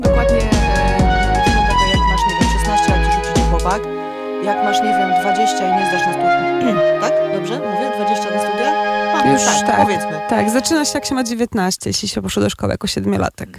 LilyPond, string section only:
\new Staff \with { instrumentName = "String section" } { \time 4/4 \key aes \mixolydian \tempo 4 = 127 << { <ges ges' des''>1 | <e e' b'>1 | c'1 | <des des' f'>2 <ees g'>2 |
<aes aes' c'' ees''>1~ | <aes aes' c'' ees''>1 | } \\ { bes'1 | gis'1 | ees'1~ | ees'1 |
r1 | r1 | } >> }